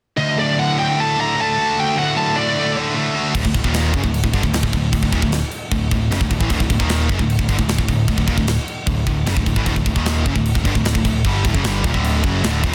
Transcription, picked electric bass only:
3.35 3.44 D1 medium
3.45 3.54 D1 medium
3.54 3.63 D1 medium
3.64 3.92 D#1 loud
3.94 4.03 F#1 medium
4.04 4.22 D1 medium
4.24 4.33 D1 medium
4.34 4.43 G1 medium
4.43 4.52 D1 medium
4.53 4.62 D1 medium
4.63 4.72 D1 medium
4.74 4.91 D1 medium
4.93 5.02 D1 medium
5.03 5.12 D1 medium
5.12 5.21 D#1 loud
5.23 5.41 D1 medium
5.72 5.90 D1 medium
5.92 6.10 D1 medium
6.11 6.20 F#1 loud
6.21 6.30 D1 medium
6.31 6.40 D1 medium
6.41 6.50 A1 loud
6.51 6.60 D1 loud
6.60 6.69 D1 medium
6.70 6.79 D1 medium
6.80 7.07 D#1 loud
7.09 7.19 F#1 loud
7.20 7.38 D1 medium
7.39 7.48 D1 medium
7.49 7.58 G1 medium
7.59 7.68 D1 medium
7.69 7.78 D1 medium
7.78 7.88 D1 medium
7.89 8.07 D1 medium
8.08 8.17 D1 medium
8.18 8.27 D1 medium
8.28 8.37 D#1 loud
8.38 8.56 D1 medium
8.87 9.06 D1 medium
9.07 9.25 D1 medium
9.26 9.36 F#1 loud
9.37 9.46 D1 medium
9.46 9.56 D1 medium
9.57 9.66 A1 loud
9.66 9.76 D1 medium
9.76 9.85 D1 medium
9.86 9.95 D1 medium
9.96 10.24 D#1 medium
10.26 10.35 F#1 medium
10.36 10.54 D1 medium
10.56 10.65 D1 medium
10.65 10.75 G1 medium
10.75 10.84 D1 medium
10.85 10.94 D1 medium
10.95 11.04 D1 medium
11.05 11.23 D1 medium
11.25 11.43 G1 medium
11.45 11.54 D1 loud
11.55 11.64 F#1 loud
11.65 11.83 G1 loud
11.84 11.94 D#1 loud
11.94 12.22 D1 medium
12.24 12.42 F#1 loud
12.43 12.62 D1 loud
12.64 12.73 D#1 medium

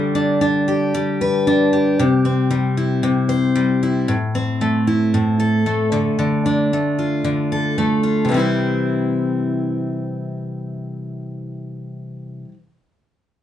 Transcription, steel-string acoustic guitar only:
0.00 2.02 D3 medium
0.00 0.94 G3 medium
0.00 0.15 D4 medium
0.15 0.40 D4 medium
0.41 1.46 D4 medium
0.68 1.72 G4 medium
0.94 2.50 G3 medium
1.21 2.05 B4 medium
1.47 2.05 D4 medium
1.73 2.77 G4 medium
1.99 3.02 C3 medium
2.25 4.15 C4 medium
2.51 3.54 G3 medium
2.77 3.82 E4 medium
3.03 4.08 C3 medium
3.29 4.14 C5 medium
3.55 4.14 G3 medium
3.83 4.15 E4 soft
4.08 5.13 A2 medium
4.35 5.99 C4 medium
4.61 5.66 A3 medium
4.87 5.99 E4 soft
5.14 5.99 A2 medium
5.40 7.52 A4 medium
5.66 6.73 A3 medium
5.92 6.17 D3 medium
6.19 7.23 D3 medium
6.46 8.34 D4 medium
6.73 7.77 A3 medium
6.99 8.02 F4 soft
7.24 8.28 D3 medium
7.52 8.36 A4 medium
7.78 8.31 A3 medium
8.03 8.36 F4 soft
8.25 12.44 C3 medium
8.25 12.48 E3 medium
8.32 12.51 G3 medium
8.32 12.54 C4 medium
8.37 12.56 E4 medium
8.37 12.59 C5 medium

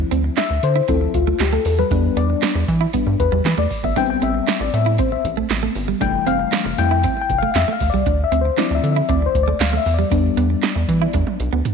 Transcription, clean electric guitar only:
0.11 0.20 C4 medium
0.24 muted clean electric guitar stroke soft
0.37 0.46 D4 medium
0.50 muted clean electric guitar stroke medium
0.76 0.85 E4 medium
0.88 0.97 C4 medium
1.01 muted clean electric guitar stroke soft
1.27 1.36 A3 medium
1.53 1.62 A3 medium
1.66 muted clean electric guitar stroke soft
1.79 1.88 G3 medium
1.92 2.00 D4 medium
2.17 2.26 B3 medium
2.30 muted clean electric guitar stroke soft
2.42 2.51 D4 medium
2.55 muted clean electric guitar stroke soft
2.81 2.90 E4 medium
2.94 3.03 B3 medium
3.07 muted clean electric guitar stroke soft
3.32 3.41 G3 medium
3.58 3.67 A3 medium
3.71 muted clean electric guitar stroke soft
3.84 3.93 B3 medium
3.96 4.05 D4 medium
4.22 4.31 C4 medium
4.34 muted clean electric guitar stroke soft
4.47 4.56 D4 medium
4.60 muted clean electric guitar stroke soft
4.86 4.95 E4 medium
4.99 5.08 C4 medium
5.12 muted clean electric guitar stroke medium
5.37 5.46 A3 medium
5.63 5.72 A3 medium
5.76 muted clean electric guitar stroke soft
5.88 5.97 G3 medium
6.01 6.10 D4 medium
6.27 6.36 C4 medium
6.39 muted clean electric guitar stroke soft
6.52 6.61 D4 medium
6.66 muted clean electric guitar stroke soft
6.91 7.00 E4 medium
7.04 7.13 C4 medium
7.17 muted clean electric guitar stroke soft
7.43 7.51 A3 medium
7.68 7.77 A3 medium
7.80 muted clean electric guitar stroke soft
7.94 8.03 G3 medium
8.07 8.16 D4 medium
8.32 8.41 C4 medium
8.45 muted clean electric guitar stroke soft
8.58 8.67 D4 medium
8.71 muted clean electric guitar stroke soft
8.96 9.05 E4 medium
9.09 9.18 C4 medium
9.22 muted clean electric guitar stroke soft
9.48 9.57 A3 medium
9.73 9.82 A3 medium
9.86 muted clean electric guitar stroke soft
9.99 10.08 G3 medium
10.12 10.21 D4 medium
10.37 10.46 B3 medium
10.50 muted clean electric guitar stroke soft
10.63 10.72 D4 medium
10.76 muted clean electric guitar stroke soft
11.02 11.11 E4 medium
11.14 11.23 D4 medium
11.27 muted clean electric guitar stroke soft
11.53 11.62 B3 medium

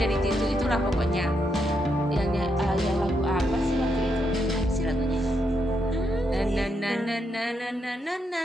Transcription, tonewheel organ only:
0.00 0.89 B4 medium
0.00 2.12 D5 medium
0.00 0.89 G5 medium
0.00 2.12 D6 medium
0.92 2.15 A4 medium
0.92 2.14 F5 medium
2.16 3.38 G4 medium
2.16 3.38 C5 soft
2.16 3.38 F5 soft
2.16 3.38 C6 medium
3.40 6.63 C4 medium
3.40 6.63 A4 soft
3.40 6.63 E5 soft
3.40 6.63 A5 medium

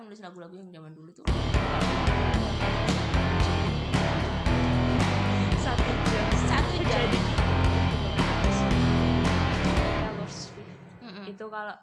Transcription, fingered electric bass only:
1.28 1.52 D1 medium
1.54 2.04 D1 medium
2.07 2.32 E1 loud
2.34 2.58 D1 medium
2.61 2.85 D1 loud
2.87 3.12 D1 medium
3.14 3.63 F1 medium
3.66 3.91 D1 medium
3.92 4.17 D1 medium
4.19 4.44 D1 medium
4.46 4.95 E1 medium
4.98 5.48 G1 loud
5.52 5.77 D1 medium
5.79 6.28 D1 loud
6.31 6.56 E1 loud
6.58 6.83 D1 medium
6.85 7.10 D1 loud
7.11 7.36 D1 medium
7.38 7.87 F1 medium
7.91 8.16 D1 medium
8.17 8.42 D1 loud
8.44 8.69 C2 medium
8.70 9.20 E1 medium
9.24 9.48 F1 loud
9.50 9.75 D1 medium
9.77 10.02 D1 medium

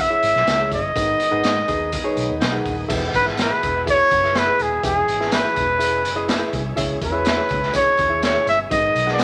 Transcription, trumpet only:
0.00 0.72 E5 loud
0.74 2.63 D#5 medium
3.15 3.26 B4 loud
3.41 3.85 B4 medium
3.90 4.39 C#5 loud
4.38 4.64 B4 loud
4.62 4.84 G#4 medium
4.85 5.35 G#4 loud
5.33 6.54 B4 medium
7.05 7.72 B4 medium
7.76 8.20 C#5 loud
8.24 8.46 C#5 loud
8.49 8.59 E5 loud
8.72 9.10 D#5 loud
9.13 9.23 D5 medium

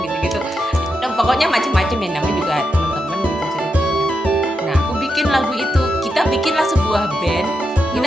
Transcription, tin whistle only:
0.07 0.26 A5 medium
0.24 0.42 B5 medium
0.58 0.72 D6 medium
0.74 0.93 D6 medium
0.91 1.07 E6 medium
1.08 1.24 E6 loud
1.23 1.43 D6 medium
1.42 1.75 C#6 loud
1.74 2.07 D6 medium
2.07 2.25 A5 medium
2.24 2.43 B5 medium
2.42 2.59 E6 loud
2.57 2.73 D6 medium
2.73 2.94 D6 loud
2.93 3.10 E6 medium
3.09 3.26 C#6 loud
3.24 3.60 B5 medium
3.59 3.75 A5 medium
3.75 4.11 C#6 loud
4.09 4.27 B5 loud
4.25 4.53 A5 medium
4.75 4.92 D6 loud
4.94 5.11 E6 medium
5.09 5.27 F#6 loud
5.25 5.53 D6 medium
5.52 5.59 E6 medium
5.60 5.77 F#6 medium
5.76 6.04 E6 loud
6.03 6.13 C#6 medium
6.11 6.28 A5 medium
6.26 6.46 B5 medium
6.45 6.62 E6 loud
6.60 6.76 D6 medium
6.77 6.96 D6 loud
6.95 7.12 E6 loud
7.11 7.27 C#6 medium
7.28 7.63 B5 medium
7.62 7.79 A5 medium
7.77 7.98 C#6 loud
7.96 8.04 B5 medium

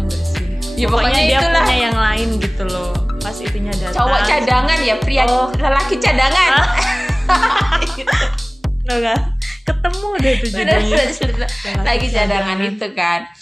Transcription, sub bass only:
0.00 0.33 E2 loud
0.37 0.48 D2 medium
0.77 1.37 B1 medium
1.66 1.78 B1 medium
1.92 2.40 B1 loud
2.43 2.55 A1 medium
2.84 3.18 F#1 medium
3.61 3.96 F#1 medium

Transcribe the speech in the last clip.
enggak sih? Ya, pokoknya, pokoknya dia itulah. punya yang lain gitu loh. Pas itunya datang. cowok cadangan ya pria Oh. lelaki cadangan Loh, kan? Ketemu deh tuh lagi cadangan cadangan. itu kan